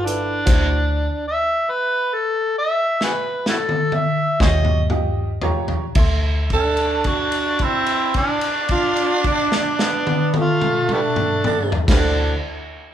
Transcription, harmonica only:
0, 0, Header, 1, 2, 480
1, 0, Start_track
1, 0, Tempo, 803213
1, 284, Time_signature, 12, 3, 24, 8
1, 768, Tempo, 857143
1, 1728, Tempo, 923077
1, 2208, Tempo, 980392
1, 2688, Tempo, 1054482
1, 3168, Tempo, 1096892
1, 6220, End_track
2, 0, Start_track
2, 0, Title_t, "Harmonica"
2, 0, Program_c, 0, 22
2, 37, Note_on_c, 0, 62, 90
2, 758, Note_off_c, 0, 62, 0
2, 762, Note_on_c, 0, 76, 90
2, 1003, Note_on_c, 0, 71, 77
2, 1011, Note_off_c, 0, 76, 0
2, 1247, Note_on_c, 0, 69, 72
2, 1255, Note_off_c, 0, 71, 0
2, 1477, Note_off_c, 0, 69, 0
2, 1492, Note_on_c, 0, 76, 94
2, 1727, Note_off_c, 0, 76, 0
2, 1748, Note_on_c, 0, 66, 51
2, 1748, Note_on_c, 0, 68, 51
2, 1748, Note_on_c, 0, 71, 74
2, 1792, Note_off_c, 0, 66, 0
2, 1794, Note_off_c, 0, 68, 0
2, 1967, Note_off_c, 0, 71, 0
2, 1981, Note_on_c, 0, 64, 51
2, 1981, Note_on_c, 0, 66, 51
2, 1981, Note_on_c, 0, 69, 73
2, 2024, Note_off_c, 0, 66, 0
2, 2025, Note_off_c, 0, 64, 0
2, 2219, Note_on_c, 0, 76, 84
2, 2226, Note_off_c, 0, 69, 0
2, 2442, Note_off_c, 0, 76, 0
2, 2446, Note_on_c, 0, 68, 61
2, 2446, Note_on_c, 0, 72, 61
2, 2446, Note_on_c, 0, 75, 87
2, 2482, Note_off_c, 0, 72, 0
2, 2487, Note_off_c, 0, 68, 0
2, 2682, Note_off_c, 0, 75, 0
2, 3421, Note_on_c, 0, 62, 90
2, 3904, Note_on_c, 0, 60, 92
2, 3910, Note_off_c, 0, 62, 0
2, 4129, Note_off_c, 0, 60, 0
2, 4140, Note_on_c, 0, 62, 87
2, 4367, Note_off_c, 0, 62, 0
2, 4372, Note_on_c, 0, 65, 83
2, 4603, Note_off_c, 0, 65, 0
2, 4618, Note_on_c, 0, 62, 87
2, 5079, Note_off_c, 0, 62, 0
2, 5107, Note_on_c, 0, 65, 81
2, 5330, Note_off_c, 0, 65, 0
2, 5344, Note_on_c, 0, 55, 62
2, 5344, Note_on_c, 0, 59, 62
2, 5344, Note_on_c, 0, 62, 88
2, 5371, Note_off_c, 0, 59, 0
2, 5374, Note_off_c, 0, 55, 0
2, 5699, Note_off_c, 0, 62, 0
2, 5773, Note_on_c, 0, 55, 60
2, 5773, Note_on_c, 0, 59, 60
2, 5773, Note_on_c, 0, 62, 86
2, 5805, Note_off_c, 0, 55, 0
2, 5808, Note_off_c, 0, 59, 0
2, 5976, Note_off_c, 0, 62, 0
2, 6220, End_track
0, 0, End_of_file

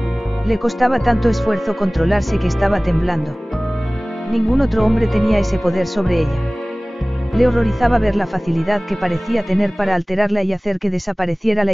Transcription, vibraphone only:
0, 0, Header, 1, 2, 480
1, 0, Start_track
1, 0, Key_signature, -5, "minor"
1, 0, Tempo, 631579
1, 759, Time_signature, 4, 2, 24, 8
1, 7552, End_track
2, 0, Start_track
2, 0, Title_t, "Vibraphone"
2, 0, Program_c, 0, 11
2, 762, Note_on_c, 0, 72, 108
2, 768, Note_on_c, 0, 84, 83
2, 977, Note_off_c, 0, 72, 0
2, 980, Note_off_c, 0, 84, 0
2, 1007, Note_on_c, 0, 73, 82
2, 1013, Note_on_c, 0, 85, 65
2, 1365, Note_off_c, 0, 73, 0
2, 1368, Note_off_c, 0, 85, 0
2, 1960, Note_on_c, 0, 74, 91
2, 1967, Note_on_c, 0, 86, 69
2, 2090, Note_off_c, 0, 74, 0
2, 2094, Note_off_c, 0, 86, 0
2, 2676, Note_on_c, 0, 75, 103
2, 2682, Note_on_c, 0, 87, 82
2, 2893, Note_off_c, 0, 75, 0
2, 2897, Note_off_c, 0, 87, 0
2, 2927, Note_on_c, 0, 77, 91
2, 2933, Note_on_c, 0, 65, 67
2, 3285, Note_off_c, 0, 77, 0
2, 3288, Note_off_c, 0, 65, 0
2, 3876, Note_on_c, 0, 73, 96
2, 3882, Note_on_c, 0, 85, 66
2, 4239, Note_off_c, 0, 73, 0
2, 4242, Note_off_c, 0, 85, 0
2, 7552, End_track
0, 0, End_of_file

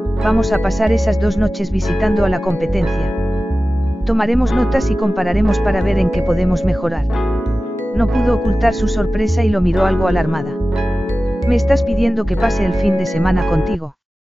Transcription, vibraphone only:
0, 0, Header, 1, 2, 480
1, 0, Start_track
1, 0, Key_signature, 3, "minor"
1, 0, Tempo, 659341
1, 1349, Time_signature, 4, 2, 24, 8
1, 10014, End_track
2, 0, Start_track
2, 0, Title_t, "Vibraphone"
2, 0, Program_c, 0, 11
2, 0, Note_on_c, 0, 68, 75
2, 155, Note_on_c, 0, 69, 82
2, 165, Note_off_c, 0, 68, 0
2, 393, Note_on_c, 0, 71, 93
2, 399, Note_off_c, 0, 69, 0
2, 500, Note_off_c, 0, 71, 0
2, 636, Note_on_c, 0, 73, 96
2, 1083, Note_off_c, 0, 73, 0
2, 1348, Note_on_c, 0, 69, 86
2, 1571, Note_off_c, 0, 69, 0
2, 1579, Note_on_c, 0, 73, 85
2, 1823, Note_on_c, 0, 71, 91
2, 1832, Note_off_c, 0, 73, 0
2, 2049, Note_off_c, 0, 71, 0
2, 2063, Note_on_c, 0, 69, 74
2, 2517, Note_off_c, 0, 69, 0
2, 3278, Note_on_c, 0, 66, 82
2, 3518, Note_on_c, 0, 68, 76
2, 3521, Note_off_c, 0, 66, 0
2, 3992, Note_on_c, 0, 69, 88
2, 4007, Note_off_c, 0, 68, 0
2, 4099, Note_off_c, 0, 69, 0
2, 4230, Note_on_c, 0, 71, 97
2, 4465, Note_on_c, 0, 73, 101
2, 4477, Note_off_c, 0, 71, 0
2, 4918, Note_off_c, 0, 73, 0
2, 5194, Note_on_c, 0, 66, 84
2, 5431, Note_on_c, 0, 68, 78
2, 5438, Note_off_c, 0, 66, 0
2, 5653, Note_off_c, 0, 68, 0
2, 5669, Note_on_c, 0, 71, 96
2, 6154, Note_on_c, 0, 69, 83
2, 6163, Note_off_c, 0, 71, 0
2, 6842, Note_off_c, 0, 69, 0
2, 7112, Note_on_c, 0, 66, 88
2, 7354, Note_on_c, 0, 68, 79
2, 7358, Note_off_c, 0, 66, 0
2, 7833, Note_on_c, 0, 69, 89
2, 7846, Note_off_c, 0, 68, 0
2, 8076, Note_on_c, 0, 71, 99
2, 8078, Note_off_c, 0, 69, 0
2, 8317, Note_on_c, 0, 73, 108
2, 8319, Note_off_c, 0, 71, 0
2, 8764, Note_off_c, 0, 73, 0
2, 8984, Note_on_c, 0, 71, 71
2, 9029, Note_on_c, 0, 69, 86
2, 9031, Note_off_c, 0, 71, 0
2, 9273, Note_on_c, 0, 73, 97
2, 9276, Note_off_c, 0, 69, 0
2, 9494, Note_off_c, 0, 73, 0
2, 9515, Note_on_c, 0, 71, 88
2, 9622, Note_off_c, 0, 71, 0
2, 9752, Note_on_c, 0, 69, 80
2, 10014, Note_off_c, 0, 69, 0
2, 10014, End_track
0, 0, End_of_file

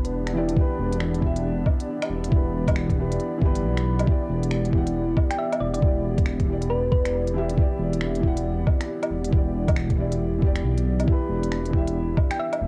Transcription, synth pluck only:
0, 0, Header, 1, 2, 480
1, 0, Start_track
1, 0, Key_signature, 1, "minor"
1, 0, Tempo, 437956
1, 624, Time_signature, 4, 2, 24, 8
1, 13892, End_track
2, 0, Start_track
2, 0, Title_t, "Synth pluck"
2, 0, Program_c, 0, 84
2, 5815, Note_on_c, 0, 79, 92
2, 5886, Note_off_c, 0, 79, 0
2, 5903, Note_on_c, 0, 76, 96
2, 6125, Note_off_c, 0, 76, 0
2, 6143, Note_on_c, 0, 74, 85
2, 6239, Note_off_c, 0, 74, 0
2, 6288, Note_on_c, 0, 74, 74
2, 6348, Note_off_c, 0, 74, 0
2, 7343, Note_on_c, 0, 71, 101
2, 7565, Note_off_c, 0, 71, 0
2, 7582, Note_on_c, 0, 71, 94
2, 7973, Note_off_c, 0, 71, 0
2, 13493, Note_on_c, 0, 79, 89
2, 13565, Note_off_c, 0, 79, 0
2, 13584, Note_on_c, 0, 76, 100
2, 13806, Note_off_c, 0, 76, 0
2, 13892, End_track
0, 0, End_of_file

